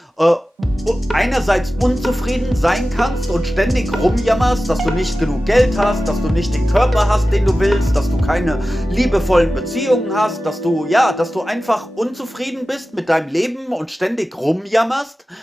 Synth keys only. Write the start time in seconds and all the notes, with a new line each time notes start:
0.59 G3 B3
0.64 D4 F#4
1.77 G3 B3
1.83 D4 F#4
2.48 G3 B3
2.53 D4 F#4
3.66 G3 B3
3.71 D4 F#4
4.36 F#3 A3
4.42 C#4 E4
5.55 F#3 A3
5.60 C#4 E4
6.25 G3 B3
6.31 D4 E4
7.44 G3 B3
7.50 D4 E4
8.13 G3
8.17 B3
8.21 D4 F#4